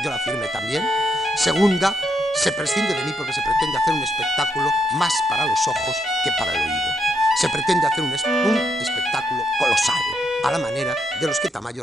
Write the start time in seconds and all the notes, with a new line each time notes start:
Already playing: G#5
0.11 F#5
0.27 D5
0.43 E5
0.75 A4 F#5
1.24 G#5
1.39 F#5
1.56 E5
1.71 F#5
2.03 C#5
2.35 D5
2.66 G#4 E5
2.97 F5
3.28 G#5
3.44 A5
3.59 B5
3.75 A5
3.90 G#5
4.22 F#5
4.52 A5
5.01 B5
5.15 A5
5.31 G#5
5.46 A5
5.76 E5
6.06 F#5
6.38 E5
6.55 G#5
6.68 F#5
7.00 G#5
7.16 A5
7.31 B5
7.46 G#5
7.62 A5
7.92 F#5
8.24 B3 D5
8.56 E5
8.87 F#5
9.05 G#5
9.20 A5
9.53 G#5
9.84 B5
10.15 B4
10.48 C#5
10.79 D5
10.97 E5
11.11 F#5
11.28 D5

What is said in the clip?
yo la firme también. Segunda, se prescinde de mí porque se pretende hacer un espectáculo más para los ojos que para el oído. Se pretende hacer un, un espectáculo colosal, a la manera de los que Tamayo,